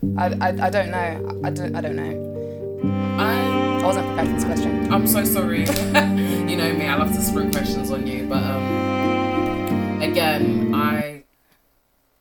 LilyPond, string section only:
\new Staff \with { instrumentName = "String section" } { \time 4/4 \key g \minor \tempo 4 = 87 r1 | <g g' d''>1 | <bes g' d''>1 | <g f' ees''>1 | }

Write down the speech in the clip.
i i, I don't know i don't i don't know I i wasn't prepared for this question I'm so sorry. you know me, I love to spring questions on you, but um, again, I